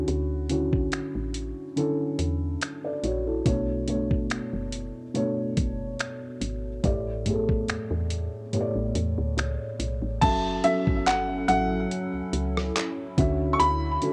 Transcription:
Already playing: felt piano D3 C#4 E4 F#4
0.08 fm bass D2, closed hi-hat
0.49 felt piano D3 C#4 E4 F#4, closed hi-hat
0.73 kick
0.92 fm bass A1, finger snap, closed hi-hat
1.15 fm bass A1
1.34 closed hi-hat
1.76 felt piano D3 C#4 E4 A4, closed hi-hat
2.19 fm bass E2, closed hi-hat
2.61 finger snap, closed hi-hat
2.84 felt piano A4 D5
3.03 fm bass A#1, felt piano F#4 C#5, closed hi-hat
3.27 felt piano E4 A4
3.45 fm bass B1, felt piano B2 A3 D4 C#5, kick, closed hi-hat
3.88 felt piano B2 A3 D4 C#5, closed hi-hat
4.11 kick
4.30 fm bass F#1, finger snap, closed hi-hat
4.53 fm bass F#1
4.72 closed hi-hat
5.14 felt piano B2 A3 D4 C#5, closed hi-hat
5.57 fm bass F#1, kick, closed hi-hat
6.00 finger snap, closed hi-hat
6.41 fm bass G#1, closed hi-hat
6.83 fm bass A1, felt piano A2 A3 G4 D5, kick, closed hi-hat
7.26 felt piano A2 A3 G4 G#4, closed hi-hat
7.34 felt piano A4
7.49 kick
7.68 fm bass E2, finger snap, closed hi-hat
7.91 fm bass E2
8.10 closed hi-hat
8.53 felt piano A2 A3 G4 C#5, closed hi-hat
8.61 felt piano D5
8.75 fm bass A1
8.95 fm bass E2, closed hi-hat
9.18 fm bass D2
9.37 fm bass C#2, finger snap, closed hi-hat
9.79 fm bass B1, closed hi-hat
10.02 fm bass A1
10.21 fm bass F#1, felt piano F#3 C#4 A4 E5, analog synth pad F#3 C#4 E4 A4, grand piano A5, kick, closed hi-hat, crash
10.64 felt piano F#3 C#4 A4 E5, grand piano E5, closed hi-hat
10.87 fm bass G1, kick
11.06 grand piano F#5, clap, closed hi-hat
11.48 fm bass A1, felt piano F#3 C#4 A4 E5, grand piano F#5, closed hi-hat
11.91 closed hi-hat
12.14 fm bass C#2
12.33 fm bass C#2, closed hi-hat
12.57 cross-stick
12.76 clap, closed hi-hat
13.17 fm bass D2, felt piano D3 C#4 F#4 E5, analog synth pad D3 C#4 F#4, kick, closed hi-hat
13.53 grand piano C#6
13.60 fm bass D2, grand piano B5, closed hi-hat
14.02 felt piano D3 C#4 F#4 A4, closed hi-hat

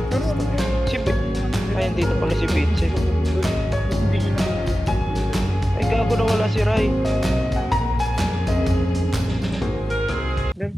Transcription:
Already playing: string section G#3 C4 F#4, grand piano G#4
0.11 fingered electric bass G#1, grand piano F3 G#3 C#4, string section C#4 F4 G#4, kick, closed hi-hat, tambourine
0.40 closed hi-hat, tambourine
0.53 grand piano C#5
0.58 fingered electric bass A#1, grand piano C5, snare, clap, closed hi-hat, tambourine
0.87 kick, closed hi-hat, tambourine
0.97 snare
1.06 fingered electric bass G#1, grand piano F#3 A#3 C#4 C#5, string section A#3 F#4 G#4, kick, closed hi-hat, tambourine
1.35 snare, closed hi-hat, tambourine
1.53 fingered electric bass A1, kick, snare, clap, closed hi-hat, tambourine
1.81 kick, closed hi-hat, tambourine
1.96 grand piano C5
2.01 fingered electric bass G#1, grand piano F#3 A#3 C#4 A#4, kick, closed hi-hat, tambourine
2.30 closed hi-hat, tambourine
2.48 fingered electric bass D#2, snare, clap, closed hi-hat, tambourine
2.77 kick, closed hi-hat, tambourine
2.87 snare
2.96 fingered electric bass D#2, grand piano F#3 A#3 C#4, kick, closed hi-hat, tambourine
3.25 snare, closed hi-hat, tambourine
3.44 fingered electric bass G#1, grand piano D#5, kick, snare, clap, closed hi-hat, tambourine
3.72 grand piano C#5, kick, closed hi-hat, tambourine
3.91 fingered electric bass G1, grand piano F3 G3 C#4, string section D#4 F4 G4, kick, closed hi-hat, tambourine
4.20 closed hi-hat, tambourine
4.38 fingered electric bass F1, grand piano D#5, snare, clap, closed hi-hat, tambourine
4.66 kick, closed hi-hat, tambourine
4.86 fingered electric bass G#1, grand piano F#3 A#3 C#4 G#5, string section A#3 F#4 G#4, kick, closed hi-hat, tambourine
5.15 snare, closed hi-hat, tambourine
5.34 fingered electric bass F#1, kick, snare, clap, closed hi-hat, tambourine
5.62 kick, closed hi-hat, tambourine
5.82 fingered electric bass G#1, grand piano F3 G#3 C#4 F5, string section G#3 F4, kick, closed hi-hat, tambourine
6.10 closed hi-hat, tambourine
6.29 fingered electric bass G#2, snare, clap, closed hi-hat, tambourine
6.57 kick, closed hi-hat, tambourine
6.76 fingered electric bass G#1, grand piano F#3 A#3 C4 C5, string section A#3 C4 F#4, kick, closed hi-hat, tambourine
7.05 grand piano D#5, snare, closed hi-hat, tambourine
7.24 fingered electric bass B1, grand piano D#5, kick, snare, clap, closed hi-hat, tambourine
7.52 kick, closed hi-hat, tambourine
7.56 grand piano F#5 G#5
7.71 fingered electric bass A#1, string section C#3 G#4, grand piano A#5, kick, closed hi-hat, tambourine
7.99 grand piano G#5, closed hi-hat, tambourine
8.18 fingered electric bass F2, snare, clap, closed hi-hat, tambourine
8.46 grand piano C#3 G#3 C4 D#5, kick, closed hi-hat, tambourine
8.66 fingered electric bass F2, kick, closed hi-hat, tambourine
8.94 closed hi-hat, tambourine
9.13 fingered electric bass A1, kick, snare, clap, tambourine
9.28 snare
9.42 snare, tambourine
9.52 snare
9.61 fingered electric bass G#1, grand piano G#2 A#3 F#4 G#4 C5, string section A#4 C5 G#5, kick, closed hi-hat
9.90 saxophone section A#4, closed hi-hat
10.08 fingered electric bass C2, grand piano A#3 F#4 G#4 C5, saxophone section C4 D#4 G#4, cross-stick, closed hi-hat
10.37 kick, closed hi-hat

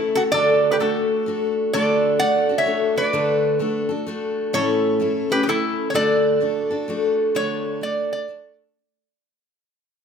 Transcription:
Already playing: steel-string acoustic guitar A3 C#4 E4 A4
0.15 resonator guitar played with a steel bar F#4 A4
0.32 steel-string acoustic guitar D3 A3 D4 F#4 A4, resonator guitar played with a steel bar A4 D5
0.71 resonator guitar played with a steel bar G4 B4
0.79 steel-string acoustic guitar A3 D4 F#4 A4, resonator guitar played with a steel bar F#4 A4
1.26 steel-string acoustic guitar A3 D4 F#4 A4
1.73 steel-string acoustic guitar D3 A3 D4 F#4 A4, resonator guitar played with a steel bar A4 D5
2.19 steel-string acoustic guitar A3 D4 F#4 A4, resonator guitar played with a steel bar D5 F#5
2.49 steel-string acoustic guitar D4 F#4 A4
2.58 resonator guitar played with a steel bar C#5 E5
2.66 steel-string acoustic guitar A3 D4 F#4 A4
2.96 steel-string acoustic guitar D4 F#4 A4, resonator guitar played with a steel bar B4 D5
3.13 steel-string acoustic guitar D3 A3 D4 F#4 A4
3.59 steel-string acoustic guitar A3 D4 F#4 A4
3.89 steel-string acoustic guitar D4 F#4 A4
4.07 steel-string acoustic guitar A3 D4 F#4 A4
4.53 steel-string acoustic guitar A2 E3 A3 C#4 E4 A4, resonator guitar played with a steel bar A4 C#5
5.00 steel-string acoustic guitar A3 C#4 E4 A4
5.30 steel-string acoustic guitar A3 C#4 E4 A4, resonator guitar played with a steel bar G4 B4
5.43 steel-string acoustic guitar A3 C#4, resonator guitar played with a steel bar G4
5.48 steel-string acoustic guitar E4 A4, resonator guitar played with a steel bar E4 A4
5.90 steel-string acoustic guitar D3, resonator guitar played with a steel bar C#5
5.94 steel-string acoustic guitar A3 D4 F#4 A4, resonator guitar played with a steel bar A4 D5
6.40 steel-string acoustic guitar A3 D4 F#4 A4
6.70 steel-string acoustic guitar D4 F#4 A4
6.88 steel-string acoustic guitar A3 D4 F#4 A4
7.35 steel-string acoustic guitar D3 A3 D4 F#4 A4, resonator guitar played with a steel bar C#5
7.81 steel-string acoustic guitar A3 D4 F#4 A4, resonator guitar played with a steel bar D5
8.13 resonator guitar played with a steel bar D5
8.28 steel-string acoustic guitar A3 D4 F#4 A4

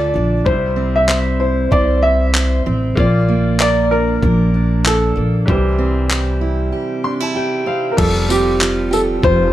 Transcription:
Already playing: upright bass D2, steel-string acoustic guitar D3 D4 F4 A4, grand piano A3 F4 D5, upright piano D5
0.14 upright bass A#1, steel-string acoustic guitar D4
0.45 upright bass C2, steel-string acoustic guitar C3, grand piano G3 E4 C5, upright piano C5, kick
0.76 steel-string acoustic guitar C4
0.96 upright piano E5
1.08 steel-string acoustic guitar C5, clap
1.40 steel-string acoustic guitar E4, upright piano C5
1.71 upright bass C2, steel-string acoustic guitar C5, upright piano D5, kick
2.02 steel-string acoustic guitar E4, upright piano E5
2.34 steel-string acoustic guitar C5, clap
2.66 upright bass A1, steel-string acoustic guitar C4
2.95 upright bass A#1, steel-string acoustic guitar A#2, grand piano A#3 F4, kick
3.00 grand piano D5
3.29 steel-string acoustic guitar A#3
3.60 steel-string acoustic guitar A#4, upright piano D5, clap
3.91 steel-string acoustic guitar D4, upright piano A#4
4.23 upright bass A#1, steel-string acoustic guitar A#4, kick
4.54 steel-string acoustic guitar D4
4.86 upright piano A4, clap
5.16 upright bass A#1, steel-string acoustic guitar A#3
5.46 upright bass C2, steel-string acoustic guitar C3, grand piano E3 G3 C5, upright piano G4, kick
5.79 steel-string acoustic guitar C4
6.09 steel-string acoustic guitar G4, clap
6.41 steel-string acoustic guitar E4
6.72 steel-string acoustic guitar G4
7.04 steel-string acoustic guitar D4, grand piano C6
7.20 steel-string acoustic guitar E4, grand piano A5
7.35 steel-string acoustic guitar G4, grand piano G5
7.66 steel-string acoustic guitar C4, grand piano F5
7.92 upright piano A#4
7.97 upright bass F1, steel-string acoustic guitar F3, grand piano G3 F4, upright piano A4, kick, crash
8.01 grand piano A4
8.29 steel-string acoustic guitar C4, upright piano G4, tambourine
8.61 steel-string acoustic guitar F4, clap
8.91 steel-string acoustic guitar G4, upright piano A4, tambourine
9.22 upright bass F1, steel-string acoustic guitar F4, upright piano C5, kick

